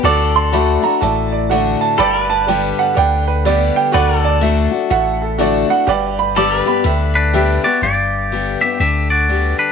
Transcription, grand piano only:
X:1
M:4/4
L:1/8
Q:"Swing" 1/4=123
K:G
V:1 name="Grand piano"
[FAd]2 [FAd]2 [FAd]2 [FAd]2 | [GBd]2 [GBd]2 [GBd]2 [GBd]2 | [FAd]2 [FAe]2 [FAe]2 [FAd]2 | [GBd]2 [GBd]2 [GBe]2 [GBe]2 |
z8 |]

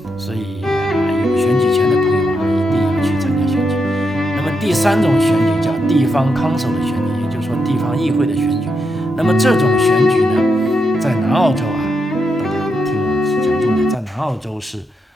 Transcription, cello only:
X:1
M:4/4
L:1/16
Q:1/4=52
K:G
V:1 name="Cello"
z2 G E F4 E2 D C D4 | E4 B,8- B,2 z2 | F4 E F E C D2 E G F4 |]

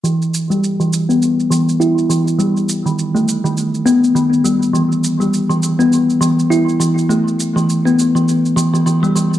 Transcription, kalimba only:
X:1
M:4/4
L:1/16
Q:"Swing 16ths" 1/4=102
K:Em
V:1 name="Kalimba" clef=bass
E,3 G, z E,2 B,3 E,2 E2 E, z | G, z2 ^D, z A, z D,3 B, z D, z G, z | E,3 G, z E,2 B,3 E,2 E2 E, z | A, z2 E, z B, z E,3 E, E, E, G, E, z |]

